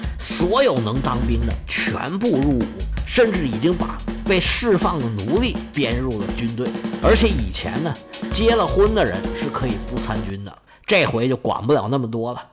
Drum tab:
HH |x---x---x---x---x-x-x-x-x-x-x---|x---x---x-x-x---x---x---x---x---|x---x---x---x-x-x-x-x-x-x-x-x-x-|x---x---x-x-x---x---x---x---x---|
SD |------o-o-o-----o---o-o-o-o---o-|------o-o---------o-----o-------|------o-o-o-o---o-o-----o---o---|------o-o---o-----o-----o-----o-|
BD |o-------------------------------|o-------------------o-o---------|o-------------------------------|o-------------------o-o---------|

HH |x---x---x---x---x-x-x-x-xxx-x-x-|x---x---x-x-x---x---x---x---x---|x---x---x---x-x-x-x-x-x-x-x-x-x-|
SD |------o-o-o-----o-o-o-o-ooo-o-o-|------o-o---------o-----o-------|------o-o-o-o---o-o-----o---o---|
BD |o-------------------------------|o-------------------o-o---------|o-------------------------------|